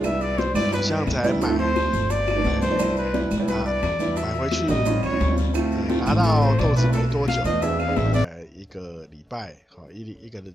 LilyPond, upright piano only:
\new Staff \with { instrumentName = "Upright piano" } { \time 4/4 \key c \major \tempo 4 = 174 <g b d' e'>4 r8 <g b d' e'>16 r16 <g b d' e'>4 r8 <g b d' e'>16 r16 | <f a c' e'>16 <f a c' e'>4. r4 <f a b d'>8. r16 <f a b d'>16 | <g b d' e'>8. r16 <g b d' e'>8 r16 <g b d' e'>4~ <g b d' e'>16 r8 <g b d' e'>8 | r4. <g bes d' fis'>16 r16 <g bis cis' eis'>8 r16 <g bis cis' eis'>16 r16 <g bis cis' eis'>8 r16 |
<a c' e' f'>8. r16 <a c' e' f'>8 r16 <a c' e' f'>4~ <a c' e' f'>16 r8 <a c' e' f'>8 | r4. <a b d' f'>16 r16 <b c' d' gis'>8 r16 <b c' d' gis'>16 r16 <b c' d' gis'>8 r16 | }